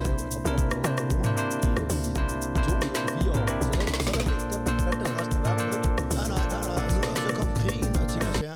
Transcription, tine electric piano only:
\new Staff \with { instrumentName = "Tine electric piano" } { \time 4/4 \key bes \lydian \tempo 4 = 114 << { r1 | r1 | r1 | r2 r8. <d'' g''>16 <c'' f''>16 <a' d''>8 r16 | } \\ { <c bes d' e' c''>8 r16 <c bes d' e' bes'>8 r16 <c bes d' e' c''>8 r16 <c bes d' e' c''>16 <c bes d' e' c''>4~ <c bes d' e' c''>16 r16 | <c bes d' e' c''>8 r16 <c bes d' e' c''>8 r16 <c bes d' e' c''>8 r16 <c bes d' e' bes'>16 <c bes d' e' g'>4~ <c bes d' e' g'>16 r16 | <bes, bes d' a' c''>8 r16 <bes, bes d' a' c''>8 r16 <bes, bes d' a' c''>8 r16 <bes, bes d' a' d''>16 <bes, bes d' a' c''>4~ <bes, bes d' a' c''>16 r16 | <bes, bes d' a' c''>8 r16 <c bes d' a' d''>8 r16 <bes, bes d' a' d''>8 r4. <g d' f' a' bes' c''>8 | } >> }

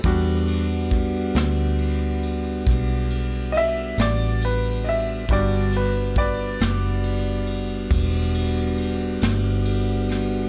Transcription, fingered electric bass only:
\new Staff \with { instrumentName = "Fingered electric bass" } { \clef bass \time 12/8 \key e \minor \tempo 4. = 46 e,4. d,4. b,,4. a,,4. | g,,4. fis,,4. e,,4. g,,4. | }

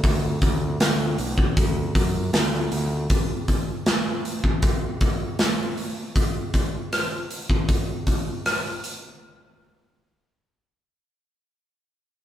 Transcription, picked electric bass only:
\new Staff \with { instrumentName = "Picked electric bass" } { \clef bass \time 4/4 \key d \major \tempo 4 = 78 d,8 d,8 d,8 b,,8 d,8 fis,8 d,8 d,8 | r1 | r1 | r1 | }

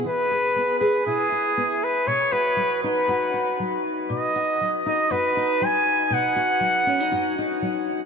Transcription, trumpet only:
\new Staff \with { instrumentName = "Trumpet" } { \time 4/4 \key b \major \tempo 4 = 119 b'4. b'8 gis'4. b'8 | cis''8 b'4 b'2 r8 | dis''4. dis''8 b'4 gis''4 | fis''2. r4 | }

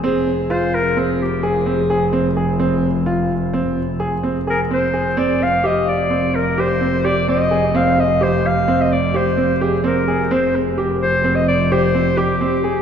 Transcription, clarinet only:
\new Staff \with { instrumentName = "Clarinet" } { \time 11/8 \key f \dorian \tempo 4 = 128 aes'4 c''8 bes'8 aes'8 g'8 aes'4. r4 | r1 bes'8 c''4 | d''8 f''8 ees''8 d''4 bes'8 c''4 d''8 ees''4 | f''8 ees''8 c''8 f''8. ees''16 d''8 c''4 aes'8 bes'4 |
c''8 aes'8 r8 c''8. ees''16 d''8 c''4 g'4. | }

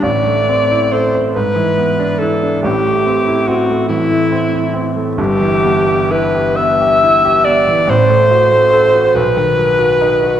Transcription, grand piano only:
\new Staff \with { instrumentName = "Grand piano" } { \time 6/8 \key a \dorian \tempo 4. = 46 <a,, a,>16 a16 c'16 e'16 a'16 c''16 gis,16 e16 b16 d'16 e'16 d'16 | <a,, a,>16 a16 c'16 e'16 c'16 a16 e16 a16 c'16 e'16 c'16 a16 | \key e \minor <g,, g,>16 e16 b16 g'16 e'16 g'16 b16 g'16 e'16 g'16 b16 e16 | <a,, a,>16 a16 fis'16 a16 a'16 fis'16 b,,16 dis16 fis16 fis'16 dis'16 fis'16 | }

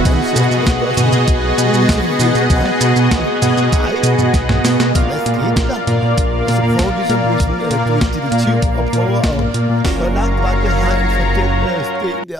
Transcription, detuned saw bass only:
\new Staff \with { instrumentName = "Detuned saw bass" } { \clef bass \time 4/4 \key ais \phrygian \tempo 4 = 98 b,,16 r16 b,16 b,16 b,,16 r16 b,16 b,16 b,,8 b,16 b,16 b,,16 r16 b,16 b,16 | b,,16 r16 b,16 b,16 b,,16 r16 b,16 b,16 b,,16 r16 b,16 b,16 b,,8 b,16 b,16 | ais,,16 r16 ais,16 ais,16 ais,,16 r16 ais,16 ais,16 ais,,8 ais,16 ais,16 ais,,16 r16 ais,16 ais,16 | ais,,16 r16 ais,16 ais,16 ais,,16 r16 ais,16 ais,16 ais,,8 ais,16 ais,16 ais,,8 ais,16 ais,16 |
fis,,2. r4 | }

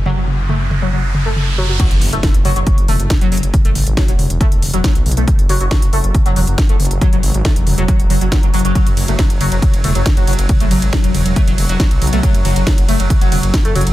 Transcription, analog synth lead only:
\new Staff \with { instrumentName = "Analog synth lead" } { \clef bass \time 4/4 \key e \mixolydian \tempo 4 = 138 fis16 fis16 r8 a16 r8 fis16 fis16 r8 a16 r8 fis16 fis16 | fis16 r8 a16 r8 fis16 fis16 r8 a16 r8 fis16 fis16 r16 | r16 a16 r8 fis16 fis16 r8 a16 r8 fis16 fis16 r8 a16 | r8 fis16 fis16 r8 a16 r8 fis16 fis16 r8 a16 r8 |
fis16 fis16 r8 a16 r8 fis16 fis16 r16 fis16 fis16 fis16 fis16 fis16 fis16 | fis16 r8 a16 fis16 r16 fis16 fis16 r8 a16 fis16 r16 fis16 fis16 r16 | r16 a16 fis16 r16 fis16 fis16 r8 a16 fis16 r16 fis16 fis16 r8 a16 | fis16 r16 fis16 fis16 r8 a16 fis16 r16 fis16 fis16 r8 a16 fis16 r16 | }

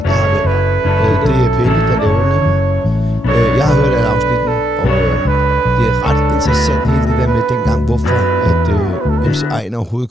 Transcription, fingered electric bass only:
\new Staff \with { instrumentName = "Fingered electric bass" } { \clef bass \time 4/4 \key b \minor \tempo 4 = 75 fis,,8 fis,,8 fis,,8 b,,8 a,,8 fis,,8 fis,,8 a,,8 | b,,8 b,,4. b,,8 cis,8 b,,8 cis,8 | d,8 d,8. r16 d,8 fis,8 e,8 r16 d,16 d8 | }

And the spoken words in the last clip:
P3, der har den. Ja, det er det, det. det er Pelle, der laver den, ikke? Mm. Øh, jeg har hørt alle afsnittene, og øh, det er ret interessant hele det der med dengang, hvorfor at øh, MC Ejner overhovedet